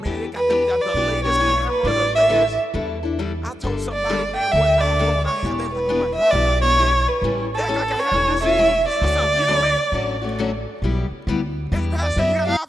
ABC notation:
X:1
M:4/4
L:1/8
Q:"Swing" 1/4=134
K:D
V:1 name="Violin"
z B2 d2 c2 B | d e2 z4 z | z d2 g e d2 c | z B2 e d c2 B |
z A2 c2 e2 d- | d6 z2 | [K:G] z4 z d e =f |]
V:2 name="Steel-string acoustic guitar"
[E,B,DG] z [E,B,DG] z [E,B,DG] [B,DG] [E,B,DG] z | [D,G,DEA] z [D,G,DEA] z [D,G,DEA] [DEA] [D,G,DEA] z | [D,G,_B,DA] z [D,G,B,DA] z [D,G,B,DA] [B,DA] [D,G,B,DA] z | [E,B,DG] z [E,B,DG] z [E,B,DG] [B,DG] [E,B,DG] z |
[E,G,CEA] z [E,G,CEA] z [E,G,CEA] [CEA] [E,G,CEA] z | [D,F,A,CF] z [D,F,A,CF] z [D,F,A,CF] [A,CF] [D,F,A,CF] z | [K:G] [G,B,EG] z [G,B,EG] z [G,B,EG] z [G,B,EG] [B,EG] |]
V:3 name="Upright bass" clef=bass
E,,4 B,,,4 | A,,,4 E,,4 | G,,,4 D,,4 | E,,,4 B,,,4 |
A,,,4 E,,,4 | D,,4 A,,,4 | [K:G] B,,, z D,,2 E,,2 F,,2 |]